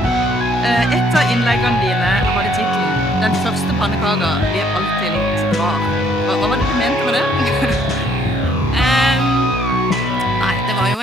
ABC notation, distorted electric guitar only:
X:1
M:6/8
L:1/8
Q:3/8=55
K:Bmix
V:1 name="Distorted electric guitar" clef=bass
[B,,F,B,]6 | [F,,C,F,]6 | [G,,D,G,]6 | [C,,G,,C,]6 |
[B,,F,B,]6 |]